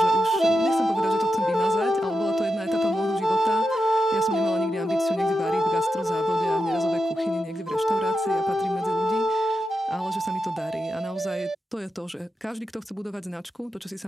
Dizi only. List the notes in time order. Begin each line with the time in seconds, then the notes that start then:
Already playing: A5
0.40 E5
0.68 G5
0.95 A5
1.52 A5
1.81 G5
2.03 G5
2.10 E5
2.66 E5
2.93 G5
3.21 A5
3.71 C6
3.78 A5
4.34 E5
4.88 E5
5.18 G5
5.46 A5
6.05 A5
6.61 E5
7.16 E5
7.67 C6
7.75 A5
8.14 G5
8.29 G5
8.84 A5
9.70 G5
9.99 A5
10.57 E5
11.14 D5